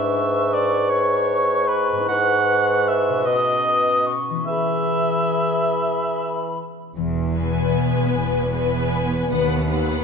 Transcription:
Already playing: harp G#2 D4 E4 B4, bassoon G#2, clarinet B4, cor anglais E5, flute C#6
0.54 cor anglais D5
0.90 cor anglais C#5
1.68 cor anglais B4
1.92 harp G#2
1.96 harp B3
2.00 harp E4
2.05 bassoon G#2, harp B4, cor anglais F#5
2.10 clarinet B4
2.89 cor anglais E5
3.09 harp B2
3.14 harp C#4
3.18 harp F#4
3.23 bassoon B2, harp A4, cor anglais D#5
3.27 flute D#6
3.66 flute D#6
4.07 flute C#6
4.30 harp E3
4.35 harp B3
4.39 harp E4
4.44 bassoon E3, harp G#4, cor anglais E5
4.48 clarinet G#4, flute B5
6.96 double bass section E1, cello section E2, harp E3
7.35 viola section B3, harp B4, violin section B4 G#5
7.75 harp B3
8.14 double bass section E1, cello section E2, harp B4
8.53 viola section B3, harp E4, violin section B4 G#5
8.92 harp B4
9.30 cello section D#2, double bass section D#2, harp D#3, viola section B3, violin section B4 F#5
9.69 viola section B3, harp B3, violin section B4 F#5

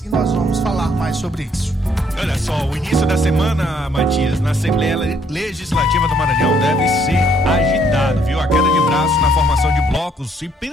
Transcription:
0.12 upright bass A1, grand piano C#3 A3 B3 F#4
0.84 upright bass G#1
1.53 upright bass F#1
2.09 muted upright bass stroke
2.23 upright bass G#1
2.58 upright bass C#2
2.92 upright bass D#2, grand piano D#3 A#3 C#4 F#4
3.63 upright bass C#2
3.96 grand piano E3 G#3 C4 F#4
4.33 upright bass G#1
4.67 grand piano E3 G#3 C4 F#4
4.88 muted upright bass stroke
5.02 upright bass E2
5.72 upright bass A1, flute B5
6.02 flute B5
6.09 flute A5
6.40 upright bass G#1, grand piano F#3 B3 C#4 G#4
6.49 grand piano A4
6.79 flute F#5
7.12 upright bass F#1, flute F#5
7.45 grand piano F#3 B3 C#4 F#4, flute E5
7.67 muted upright bass stroke
7.82 upright bass G#1
8.17 upright bass C#2
8.50 upright bass D#2, grand piano F#3 C#4 D#4 A#4, flute C6
8.88 flute A#5
9.21 upright bass C#2
9.58 flute F#5
9.91 upright bass G#1, flute E5

